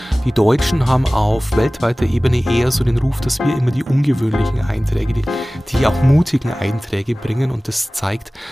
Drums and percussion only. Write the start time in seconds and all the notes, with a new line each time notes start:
0.11 kick, closed hi-hat, low conga
0.38 high conga
0.58 kick, closed hi-hat, low conga
0.86 closed hi-hat
1.06 kick, cross-stick, closed hi-hat
1.52 kick, closed hi-hat, high conga
1.80 closed hi-hat
1.99 low conga
3.20 high conga
3.40 high conga
3.68 high conga
3.86 low conga
4.14 high conga
4.33 low conga
5.27 high conga
5.74 kick, snare, low conga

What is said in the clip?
Die Deutschen haben auf weltweiter Ebene eher so den Ruf, dass wir immer die ungewöhnlichen Einträge, die, die auch mutigen Einträge bringen und das zeigt,